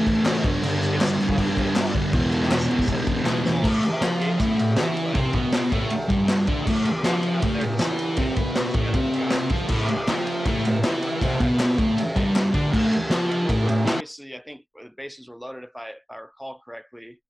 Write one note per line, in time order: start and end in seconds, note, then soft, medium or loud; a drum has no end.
0.00 0.24 A2 medium
0.00 0.24 E3 loud
0.00 0.26 A3 loud
0.07 kick medium
0.07 crash medium
0.25 0.43 A2 medium
0.25 0.43 E3 loud
0.25 0.44 A3 loud
0.25 snare loud
0.25 clap loud
0.25 crash loud
0.43 0.62 G2 loud
0.43 0.62 D3 loud
0.43 0.64 G3 loud
0.43 kick loud
0.43 crash medium
0.63 0.99 G2 loud
0.63 0.99 D3 loud
0.63 1.00 G3 loud
0.63 crash loud
0.83 crash medium
1.00 1.18 G2 medium
1.00 1.19 D3 medium
1.00 1.20 G3 loud
1.00 snare loud
1.00 clap loud
1.00 crash medium
1.20 1.36 G2 medium
1.20 1.37 D3 loud
1.20 1.38 G3 loud
1.20 snare soft
1.20 crash medium
1.29 kick medium
1.38 1.74 G2 loud
1.38 1.75 D3 loud
1.38 1.76 G3 loud
1.38 kick loud
1.38 crash medium
1.57 kick medium
1.57 crash medium
1.75 1.93 G2 medium
1.75 1.94 D3 loud
1.75 1.95 G3 loud
1.75 snare loud
1.75 clap medium
1.75 crash loud
1.94 2.12 G2 medium
1.94 2.12 D3 loud
1.94 2.13 G3 loud
1.94 kick medium
1.94 crash medium
2.13 2.48 E2 loud
2.13 2.49 B2 loud
2.13 2.49 E3 loud
2.13 kick loud
2.13 crash medium
2.32 crash medium
2.42 snare soft
2.49 2.68 E2 medium
2.49 2.69 B2 medium
2.49 2.69 E3 medium
2.49 snare loud
2.49 clap medium
2.49 crash medium
2.69 2.86 E2 loud
2.69 2.87 B2 loud
2.69 2.88 E3 loud
2.69 crash medium
2.79 kick medium
2.88 3.23 E2 loud
2.88 3.23 B2 loud
2.88 3.24 E3 loud
2.88 kick loud
2.88 crash medium
3.07 kick medium
3.07 crash medium
3.24 3.43 E2 medium
3.24 3.44 B2 medium
3.24 3.45 E3 medium
3.24 snare medium
3.24 clap medium
3.44 3.62 E2 medium
3.44 3.61 B2 loud
3.44 3.63 E3 loud
3.44 snare medium
3.62 3.80 A2 loud
3.62 3.82 A3 loud
3.62 kick loud
3.62 crash loud
3.82 muted distorted electric guitar stroke medium
3.82 ride medium
4.01 4.39 F3 medium
4.01 4.39 F4 medium
4.01 snare loud
4.01 clap medium
4.01 ride loud
4.21 ride medium
4.40 4.56 A2 medium
4.40 4.58 A3 medium
4.40 kick loud
4.40 ride loud
4.57 4.73 A2 medium
4.57 ride medium
4.76 5.13 E3 medium
4.76 5.14 E4 loud
4.76 snare loud
4.76 clap loud
4.76 ride medium
4.97 ride medium
5.14 5.33 C3 medium
5.14 5.33 C4 loud
5.14 kick medium
5.14 ride medium
5.33 5.71 B2 medium
5.33 5.72 B3 loud
5.33 kick loud
5.33 ride medium
5.52 snare loud
5.52 clap medium
5.52 ride loud
5.72 5.90 A2 loud
5.72 5.91 A3 loud
5.72 kick loud
5.72 ride medium
5.90 muted distorted electric guitar stroke medium
5.90 ride loud
6.08 6.46 G2 medium
6.08 6.47 G3 loud
6.08 kick loud
6.08 ride medium
6.28 snare loud
6.28 clap loud
6.28 ride loud
6.47 6.66 D3 loud
6.47 6.66 D4 loud
6.47 kick loud
6.47 ride medium
6.66 6.84 A2 loud
6.66 6.86 A3 loud
6.66 kick loud
6.66 crash loud
6.85 muted distorted electric guitar stroke medium
6.85 ride medium
7.03 7.41 F3 medium
7.03 7.42 F4 loud
7.03 snare loud
7.03 clap loud
7.03 ride loud
7.23 ride medium
7.42 7.60 A2 medium
7.42 7.61 A3 loud
7.42 kick loud
7.42 ride loud
7.61 7.76 A2 medium
7.61 ride medium
7.79 8.17 E3 loud
7.79 8.18 E4 loud
7.79 snare loud
7.79 clap loud
7.79 ride loud
7.99 ride medium
8.17 8.37 C3 medium
8.17 8.38 C4 loud
8.17 kick loud
8.17 ride loud
8.36 8.74 B2 loud
8.36 8.75 B3 loud
8.36 kick loud
8.36 ride medium
8.55 snare loud
8.55 clap loud
8.55 ride medium
8.74 8.93 A2 medium
8.74 8.94 A3 loud
8.74 kick loud
8.74 ride medium
8.94 9.50 C3 medium
8.94 9.51 C4 loud
8.94 kick loud
8.94 ride medium
9.13 ride medium
9.30 snare loud
9.30 clap loud
9.30 ride loud
9.50 9.68 F3 medium
9.50 9.69 F4 medium
9.50 kick loud
9.50 ride medium
9.68 9.88 A2 loud
9.68 9.88 A3 medium
9.68 kick loud
9.68 crash medium
9.88 muted distorted electric guitar stroke medium
9.88 ride medium
10.07 10.45 F3 loud
10.07 10.46 F4 loud
10.07 snare loud
10.07 clap loud
10.07 ride loud
10.27 ride medium
10.45 10.65 A2 medium
10.45 10.65 A3 medium
10.45 kick loud
10.45 ride loud
10.65 10.81 A2 medium
10.65 ride medium
10.83 11.21 E3 medium
10.83 11.22 E4 loud
10.83 snare loud
10.83 clap loud
10.83 ride loud
11.03 ride medium
11.22 11.39 C3 medium
11.22 11.40 C4 loud
11.22 kick loud
11.22 ride loud
11.39 11.77 B2 medium
11.39 11.78 B3 loud
11.39 kick loud
11.39 ride medium
11.60 snare loud
11.60 clap loud
11.60 ride loud
11.77 11.96 A2 medium
11.77 11.97 A3 loud
11.77 kick loud
11.77 ride medium
11.98 muted distorted electric guitar stroke medium
11.98 ride medium
12.16 12.53 G2 loud
12.16 12.54 G3 medium
12.16 kick loud
12.16 ride medium
12.36 snare loud
12.36 clap loud
12.36 ride loud
12.53 12.72 D3 loud
12.53 12.72 D4 loud
12.53 kick loud
12.53 ride medium
12.73 12.91 A2 loud
12.73 12.92 A3 loud
12.73 kick loud
12.73 crash loud
12.92 muted distorted electric guitar stroke medium
12.92 ride medium
13.10 13.48 F3 medium
13.10 13.49 F4 loud
13.10 snare loud
13.10 clap loud
13.10 ride loud
13.31 ride medium
13.48 13.67 A2 medium
13.48 13.68 A3 loud
13.48 kick loud
13.48 ride loud
13.68 13.83 A2 medium
13.68 ride medium
13.86 14.01 E3 medium
13.86 14.01 E4 loud
13.86 snare loud
13.86 clap medium
13.86 ride loud